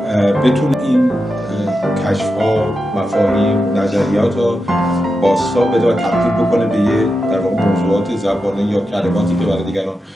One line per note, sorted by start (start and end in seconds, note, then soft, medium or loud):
0.00 0.20 C3 soft
0.00 0.20 A3 soft
0.00 0.21 C4 soft
0.00 0.13 E5 medium
0.20 0.36 D5 medium
0.35 0.67 D1 medium
0.35 0.67 D2 medium
0.35 0.70 F#4 medium
0.35 0.70 A4 medium
0.35 0.65 C5 medium
0.73 0.94 F#3 soft
0.73 0.94 A3 soft
0.73 0.94 D4 soft
0.73 0.94 D5 medium
0.94 1.28 C5 medium
1.10 1.40 A1 medium
1.10 1.41 A2 medium
1.31 1.64 D5 medium
1.48 1.67 F#3 soft
1.48 1.67 A3 soft
1.48 1.68 D4 soft
1.67 1.82 E5 medium
1.83 2.13 G1 medium
1.83 2.13 G2 medium
1.83 2.16 G4 medium
1.83 2.16 A#4 medium
1.83 2.11 D5 medium
2.20 2.39 G3 soft
2.20 2.39 A#3 soft
2.20 2.39 D4 soft
2.20 2.39 E5 medium
2.40 2.73 F5 medium
2.56 2.85 D1 medium
2.56 2.86 D2 medium
2.76 3.04 G5 medium
2.92 3.11 G3 soft
2.92 3.12 A#3 soft
2.92 3.12 D4 soft
3.13 4.67 A#4 medium
3.13 4.67 C5 medium
3.13 4.39 E5 medium
3.28 3.57 C2 medium
3.28 3.58 C3 medium
3.64 3.83 G3 soft
3.64 3.83 A#3 medium
3.64 3.84 C4 medium
3.98 4.28 G1 medium
3.98 4.28 G2 medium
4.34 4.54 G3 medium
4.34 4.54 A#3 soft
4.34 4.55 C4 medium
4.68 4.99 F1 medium
4.68 5.00 F2 medium
4.68 5.03 F5 medium
4.68 5.03 A5 medium
4.68 5.03 C6 loud
5.04 5.25 F3 medium
5.04 5.25 A3 soft
5.04 5.25 C4 medium
5.04 5.25 A#5 medium
5.25 5.54 A5 loud
5.39 5.71 C2 medium
5.39 5.71 C3 medium
5.60 5.90 G5 loud
5.77 5.97 F3 soft
5.77 5.98 A3 medium
5.77 5.98 C4 medium
5.98 6.14 F5 medium
6.12 6.44 A#1 medium
6.12 6.44 A#2 medium
6.12 6.58 E5 loud
6.50 6.70 F3 medium
6.50 6.70 A#3 medium
6.50 6.71 D4 medium
6.71 7.12 D5 medium
6.86 7.17 C2 medium
6.86 7.17 C3 medium
7.23 7.43 C3 soft
7.23 7.43 A#3 soft
7.23 7.43 C4 soft
7.23 7.52 E5 medium
7.58 7.90 F1 medium
7.58 7.90 F2 medium
7.58 9.74 A4 medium
7.58 9.73 C5 medium
7.58 9.73 F5 medium
7.95 8.15 C3 soft
7.95 8.15 A3 soft
7.95 8.16 C4 soft
8.30 8.62 C2 medium
8.30 8.62 C3 medium
8.67 8.88 C3 soft
8.67 8.88 A3 soft
8.67 8.88 C4 soft
9.03 9.34 F1 medium
9.03 9.35 F2 medium
9.39 9.67 E1 medium
9.39 9.67 E2 medium